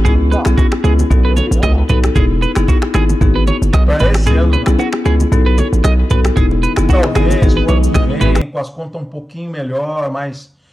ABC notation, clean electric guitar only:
X:1
M:4/4
L:1/16
Q:"Swing 16ths" 1/4=114
K:E
V:1 name="Clean electric guitar"
G z B z F z G z2 B c z d z B z | G z B z F z G z2 B c z d z B z | G z B z F z G z2 B c z d z B z | G z B z F z G z2 B c z d z B z |]